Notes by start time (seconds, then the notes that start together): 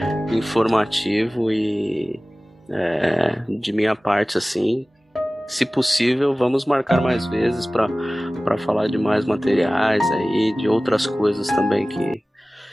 0.00 G#1 D#3 C4 G#4 G#5
5.15 D#5
6.89 F2 F5
7.41 F3
7.88 C4 G#4
8.36 C4 G#4
8.87 C3
9.43 C4 G#4
10.00 F3 A#5
10.56 C3
11.04 C4 G#4
11.49 C4 G#4 G#5
11.96 F3